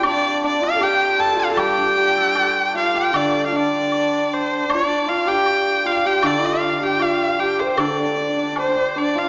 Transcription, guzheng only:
\new Staff \with { instrumentName = "Guzheng" } { \clef bass \time 2/4 \tempo 4 = 77 d4 r4 | g16 d'16 g'16 a'16 d''4 | d2~ | d4 r4 |
d2 | d2 | }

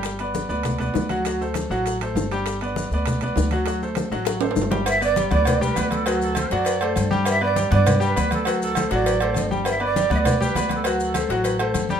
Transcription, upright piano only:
\new Staff \with { instrumentName = "Upright piano" } { \time 4/4 \key g \major \tempo 4 = 200 <g g' g''>8 <b b' d''>4 <b b' d''>4 <b b' d''>4 <fis fis' fis''>8 | <fis fis' fis''>8 <a a' c''>4 <fis fis' fis''>4 <a a' c''>4 <g g' g''>8~ | <g g' g''>8 <b b' d''>4 <b b' d''>4 <b b' d''>4 <fis fis' fis''>8 | <fis fis' fis''>8 <a a' c''>4 <fis fis' fis''>4 <a a' c''>4 <g g' g''>8 |
r8 <b b' d''>8 <g g' g''>8 <b b' d''>4 <g g' g''>8 <b b' d''>4 | <fis fis' fis''>4 <a a' c''>8 <fis fis' fis''>4 <a a' c''>4 <g g' g''>8~ | <g g' g''>8 <b b' d''>8 <g g' g''>8 <b b' d''>4 <g g' g''>8 <b b' d''>4 | <fis fis' fis''>4 <a a' c''>8 <fis fis' fis''>4 <a a' c''>4 <g g' g''>8~ |
<g g' g''>8 <b b' d''>8 <g g' g''>8 <b b' d''>4 <g g' g''>8 <b b' d''>4 | <fis fis' fis''>4 <a a' c''>8 <fis fis' fis''>4 <a a' c''>4 <g g' g''>8 | }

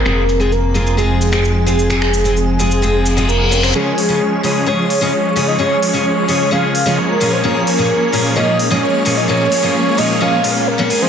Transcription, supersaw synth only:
\new Staff \with { instrumentName = "Supersaw synth" } { \time 4/4 \key bes \minor \tempo 4 = 130 r1 | r1 | <f aes des' aes' des''>8 <f aes des' aes' des''>4 <f aes des' aes' des''>8 <f aes des' aes' des''>16 r8 <f aes des' aes' ees''>16 <f aes des' aes' des''>8 <f aes des' aes' des''>8 | <f aes des' aes' des''>8 <f aes des' aes' des''>4 <f aes des' aes' des''>8 <f aes des' aes' des''>16 r8 <f aes des' aes' ees''>16 <f aes des' aes' des''>8 <f aes des' aes' des''>8 |
<f bes des' aes' des''>8 <f bes des' aes' des''>4 <f bes des' aes' des''>8 <f bes des' aes' des''>16 r8 <f bes des' aes' ees''>16 <f bes des' aes' des''>8 <f bes des' aes' des''>8 | <f bes des' aes' des''>8 <f bes des' aes' des''>4 <f bes des' aes' des''>8 <f bes des' aes' des''>16 r4. <f bes des' aes' ees''>16 | }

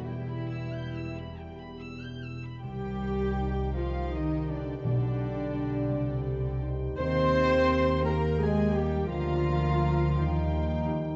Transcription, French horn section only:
\new Staff \with { instrumentName = "French horn section" } { \time 6/8 \key e \minor \tempo 4. = 56 << { g'2~ g'8 r8 | \key c \minor g'2.~ | g'2. | g'2. |
f'4. ees'4. | } \\ { e2~ e8 r8 | ees2. | g2. | bes2.~ |
bes4. g4. | } >> }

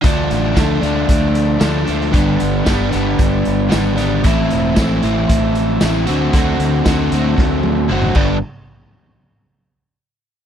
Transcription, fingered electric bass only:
\new Staff \with { instrumentName = "Fingered electric bass" } { \clef bass \time 4/4 \key d \mixolydian \tempo 4 = 115 d,8 a,,8 d,8 d,8 d,4 d,8 d,8 | g,,8 g,,8 g,,8 g,,8 g,,8 g,,8 aes,,4 | a,,8 e,,8 a,,8 a,,8 a,,4 a,,8 d,8 | d,8 d,8 d,8 d,8 d,8 d,8 fis,,8 g,,8 |
r1 | }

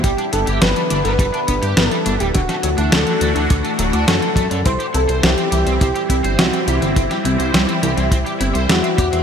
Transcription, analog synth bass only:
\new Staff \with { instrumentName = "Analog synth bass" } { \clef bass \time 4/4 \key c \lydian \tempo 4 = 104 g,,16 r16 g,,16 g,,16 g,,16 r16 g,,16 g,,16 g,,16 r16 g,,16 g,16 g,,16 r16 g,,16 d,,16 | d,,16 r16 d,16 d,16 d,16 r16 d,16 d,16 d,16 r16 d,,16 d,16 fis,16 r16 fis,16 fis,16 | c,16 r16 c,16 c,16 c,16 r16 c,16 c,16 c,16 r16 c,16 g,,16 c,16 r16 c,16 g,,16 | g,,16 r16 c,16 c,16 c,16 r16 c,16 c,16 c,16 r16 g,,16 c,16 e,16 r16 e,16 e,16 | }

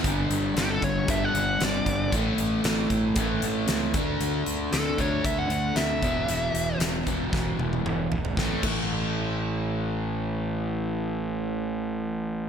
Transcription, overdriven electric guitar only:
\new Staff \with { instrumentName = "Overdriven electric guitar" } { \clef bass \time 4/4 \key g \lydian \tempo 4 = 115 <g, d g>2 <g, d g>2 | <a, e a>2 <a, e a>4. <d a d'>8~ | <d a d'>4. <d a d'>2 <e, b, e>8~ | <e, b, e>4. <e, b, e>2 r8 |
<a, e a>8 <a, e a>2.~ <a, e a>8~ | <a, e a>1 | }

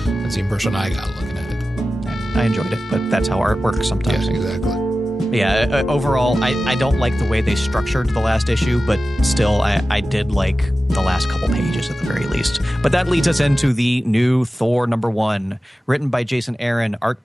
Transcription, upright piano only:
\new Staff \with { instrumentName = "Upright piano" } { \time 4/4 \key des \major \tempo 4 = 105 r1 | r1 | <c' f' a' f''>4.~ <c' f' a' f''>16 r16 <c' f' a' c''>4.~ <c' f' a' c''>16 r16 | r1 |
r1 | r1 | }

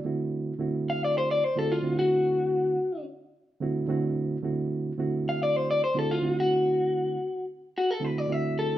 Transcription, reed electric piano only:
\new Staff \with { instrumentName = "Reed electric piano" } { \time 4/4 \key d \mixolydian \tempo 4 = 109 <d a c' e' fis'>8. r16 <d a c' e' fis'>4. r16 <d a c' e' fis'>8 <d a c' e' fis'>8.~ | <d a c' e' fis'>4 r4. <d a c' e' fis'>8 <d a c' e' fis'>8. r16 | <d a c' e' fis'>8. r16 <d a c' e' fis'>4. r16 <d a c' e' fis'>8 <d a c' e' fis'>8.~ | <d a c' e' fis'>4 r4. <d a c' e' fis'>8 <d a c' e' fis'>8. r16 | }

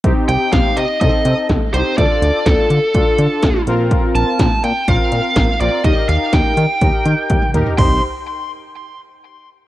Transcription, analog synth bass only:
\new Staff \with { instrumentName = "Analog synth bass" } { \clef bass \time 4/4 \key c \dorian \tempo 4 = 124 c,16 r16 c,16 r16 c,16 r16 c16 r16 c,16 r16 c16 r16 c,16 r16 c,16 r16 | d,16 r16 d,16 r16 d,16 r16 d16 r16 d,16 r16 d16 r16 d,16 r16 bes,,8~ | bes,,16 r16 bes,,16 r16 bes,,16 r16 bes,16 r16 bes,,16 r16 bes,16 r16 bes,,16 r16 bes,,16 r16 | ees,16 r16 ees,16 r16 ees,16 r16 ees16 r16 ees,16 r16 ees16 r16 ees,16 r16 ees,16 r16 |
c,8 r2. r8 | }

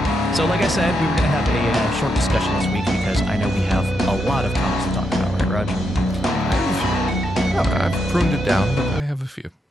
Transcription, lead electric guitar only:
\new Staff \with { instrumentName = "Lead electric guitar" } { \time 4/4 \key b \minor \tempo 4 = 107 r1 | b''16 a''16 fis''16 a''16 fis''16 eis''16 e''8 b'2 | r1 | b''16 a''16 fis''16 a''16 fis''16 e''16 e''8 b'2 | }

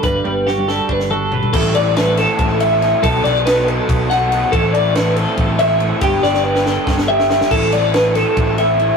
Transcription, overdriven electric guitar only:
\new Staff \with { instrumentName = "Overdriven electric guitar" } { \time 7/8 \key a \dorian \tempo 4 = 140 r2. r8 | <a, e a c' e' a'>8 <a c' e' a'>8 <a c' e' a'>4. <a c' e' a'>8 <a, e a c' e' a'>8 | <b, ees fis b ees' a'>8 <fis b ees' a'>8 <fis b ees' a'>4. <fis b ees' a'>8 <b, ees fis b ees' a'>8 | <a, e a c' e' a'>8 <a c' e' a'>8 <a c' e' a'>4. <a c' e' a'>8 <a, e a c' e' a'>8 |
<g, d g b d' g'>8 <g b d' g'>8 <g b d' g'>4. <g b d' g'>8 <g, d g b d' g'>8 | <a, e a c' e' a'>8 <a c' e' a'>8 <a c' e' a'>4. <a c' e' a'>8 <a, e a c' e' a'>8 | }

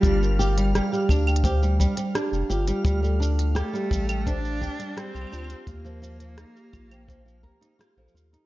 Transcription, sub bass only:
\new Staff \with { instrumentName = "Sub bass" } { \clef bass \time 4/4 \key g \minor \tempo 4 = 85 g,,4 r8 d,4 r8. f,,16 g,,16 r16 | d,4 r8 a,,4 r8. c,16 d,16 r16 | ees,4 r8 bes,,4 r8. bes,,16 ees,16 r16 | }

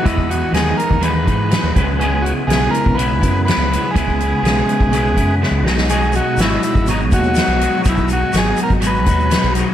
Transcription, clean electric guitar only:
\new Staff \with { instrumentName = "Clean electric guitar" } { \clef bass \time 4/4 \key b \mixolydian \tempo 4 = 123 <e gis b dis'>8 <gis b dis'>8 <e gis b dis'>4 <e gis b dis'>8 <gis b dis'>8 <e gis b dis'>8 <cis gis b e'>8 | <cis gis b e'>8 <gis b e'>8 <cis gis b e'>4 <cis gis b e'>8 <gis b e'>8 <cis gis b e'>8 <gis b e'>8 | <cis gis b e'>8 <gis b e'>8 <cis gis b e'>4 <cis gis b e'>8 <gis b e'>8 <cis gis b e'>8 <b, fis gis dis'>8 | <b, fis gis dis'>8 <fis gis dis'>8 <b, fis gis dis'>4 <b, fis gis dis'>8 <fis gis dis'>8 <b, fis gis dis'>8 <fis gis dis'>8 |
<b, fis gis dis'>8 <fis gis dis'>8 <b, fis gis dis'>4 <b, fis gis dis'>8 <fis gis dis'>8 <b, fis gis dis'>8 <fis gis dis'>8 | }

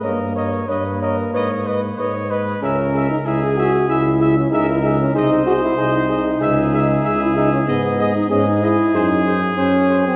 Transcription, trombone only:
\new Staff \with { instrumentName = "Trombone" } { \time 4/4 \key cis \dorian \tempo 4 = 95 ais4 ais2~ ais8 r8 | cis'8. dis'16 e'16 gis'16 fis'8 e'8. cis'16 dis'16 e'16 dis'16 cis'16 | dis'8 fis'16 e'16 dis'2~ dis'16 e'16 dis'16 cis'16 | b8. dis'16 cis'16 dis'16 e'8 dis'8. r16 cis'8. bis16 | }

